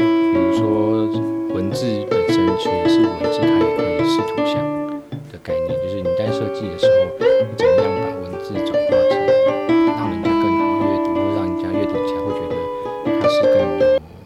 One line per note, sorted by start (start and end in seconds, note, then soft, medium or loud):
0.00 0.52 A2 medium
0.00 0.34 C#4 soft
0.00 1.70 E4 medium
0.35 0.56 C#4 medium
0.56 1.09 A2 medium
0.56 1.13 C#4 soft
1.14 1.67 A2 medium
1.14 1.48 C#4 soft
1.49 1.69 C#4 soft
1.71 2.24 D3 medium
1.71 2.10 F#4 medium
1.71 2.07 C5 soft
2.07 2.29 A4 loud
2.07 2.28 C5 soft
2.28 2.81 D3 medium
2.28 2.47 E4 loud
2.47 2.64 A4 medium
2.65 3.19 D4 medium
2.65 2.85 A4 loud
2.85 3.38 D3 medium
2.85 3.04 E4 loud
3.03 3.23 A4 loud
3.20 3.76 D4 soft
3.20 3.43 A4 loud
3.41 3.94 D3 medium
3.41 3.61 E4 loud
3.61 3.78 A4 loud
3.77 3.97 D4 soft
3.77 3.98 A4 loud
3.99 4.51 D3 medium
3.99 4.18 E4 loud
4.18 4.37 A4 loud
4.37 4.94 D4 medium
4.56 5.08 D3 medium
5.12 5.65 D3 medium
5.49 5.68 C5 soft
5.69 6.22 D3 medium
5.69 6.04 C5 soft
6.05 6.24 C5 soft
6.26 6.79 A2 medium
6.26 7.18 C#4 medium
6.26 6.62 G4 medium
6.63 7.78 G4 soft
6.83 7.36 A2 medium
6.83 7.02 C5 loud
7.20 7.76 C#4 medium
7.20 7.40 C5 loud
7.39 7.92 A2 medium
7.59 7.78 C5 loud
7.77 7.96 C#4 soft
7.77 8.09 A4 loud
7.96 8.49 A2 medium
7.96 8.51 C#4 soft
8.33 8.51 G4 soft
8.54 9.06 E2 medium
8.54 8.88 D4 soft
8.54 8.73 E4 medium
8.74 8.91 D5 loud
8.89 9.45 D4 soft
8.89 9.10 C5 loud
9.09 9.62 E2 medium
9.09 9.29 G4 loud
9.28 9.47 C5 loud
9.46 9.86 D4 medium
9.46 9.67 G4 loud
9.68 10.20 E2 medium
9.68 9.87 E4 loud
9.87 10.05 D4 medium
10.03 10.84 G#3 soft
10.03 10.24 E4 medium
10.23 10.75 E2 medium
10.23 11.94 E4 loud
10.59 10.81 D4 soft
10.80 11.32 E2 medium
10.80 11.15 D4 medium
11.15 11.73 D4 soft
11.36 11.88 E2 medium
11.73 13.04 D4 soft
11.94 12.46 E2 medium
11.94 12.50 B4 soft
12.30 12.84 G#4 medium
12.50 13.02 E2 medium
12.50 13.04 B4 soft
12.85 13.04 G#4 soft
13.05 13.57 E2 medium
13.05 13.40 D4 medium
13.05 13.23 E4 medium
13.24 13.43 D5 loud
13.43 13.98 D4 soft
13.43 13.62 C5 loud
13.59 13.79 G4 loud
13.63 13.98 E2 medium
13.80 13.98 C5 loud